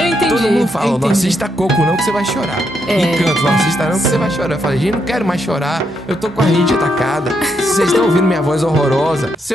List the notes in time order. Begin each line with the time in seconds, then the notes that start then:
Already playing: C2 D#5 F5
0.00 G5
0.12 G#5
0.23 G5, frame drum
0.68 darbuka ka
0.96 darbuka ka
1.10 darbuka tek, frame drum
1.39 darbuka ka
1.69 C2 G#5, darbuka dum, frame drum
1.99 B5, darbuka ka
2.28 darbuka tek, frame drum
2.43 C6
2.52 C6
2.57 C6, darbuka tek, frame drum
2.67 C6
2.75 C6
2.82 C6
2.90 C6
3.02 B5, darbuka ka
3.13 C6
3.27 D6
3.31 darbuka ka
3.36 C6
3.46 G#5, darbuka tek, frame drum
3.60 G5
3.75 darbuka ka
3.90 darbuka ka
4.04 C5, darbuka dum, frame drum
4.35 darbuka ka
4.50 darbuka ka
4.64 darbuka tek, frame drum
4.93 darbuka tek, frame drum
5.23 darbuka ka
5.38 darbuka ka
5.68 darbuka ka
5.80 darbuka tek, frame drum
5.96 darbuka ka
6.11 darbuka tek
6.25 darbuka ka
6.40 C2 D#4, frame drum, darbuka dum
6.48 F4
6.54 D#4
6.69 G4
6.98 darbuka tek, frame drum
7.27 G#4, frame drum
7.59 G4
7.74 darbuka ka
7.88 F4
7.92 D#4
8.03 F4
8.16 darbuka tek, frame drum
8.47 darbuka ka
8.74 G4, frame drum, darbuka dum
8.83 G4
8.92 G4
8.98 G4
9.06 G4
9.14 G4
9.19 G4
9.27 G4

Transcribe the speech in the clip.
Eu entendi. Todo mundo fala, não assista Coco não que você vai chorar. É, Encanto, não assista não que você vai chorar. Eu falei, gente, não quero mais chorar. Eu tô com a rinite atacada. Vocês estão ouvindo minha voz horrorosa. Se